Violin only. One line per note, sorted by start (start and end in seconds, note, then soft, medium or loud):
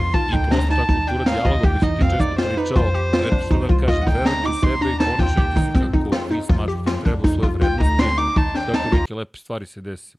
0.00 0.15 C6 medium
0.14 0.34 A5 medium
0.33 0.53 G5 medium
0.52 0.70 A#5 medium
0.70 1.09 A5 medium
1.07 1.28 G5 medium
1.27 1.47 F5 medium
1.46 1.66 D#5 medium
1.64 1.84 G5 medium
1.83 2.03 D#5 medium
2.02 2.22 F5 medium
2.20 2.39 D5 medium
2.39 2.59 C5 medium
2.57 2.78 B4 medium
2.76 3.69 C5 medium
3.88 4.03 D#5 medium
4.02 4.09 F#5 medium
4.08 4.28 G5 medium
4.26 4.47 A#5 loud
4.45 4.65 D6 medium
4.63 4.83 C6 medium
4.82 5.00 A#5 loud
5.01 5.21 A5 medium
5.20 5.75 G5 medium
7.62 7.79 G5 medium
7.81 8.01 A#5 loud
7.99 8.20 C6 loud
8.18 8.39 D6 loud
8.37 8.57 A5 medium
8.55 8.76 G5 medium
8.74 8.95 A5 medium
8.93 9.06 A#5 medium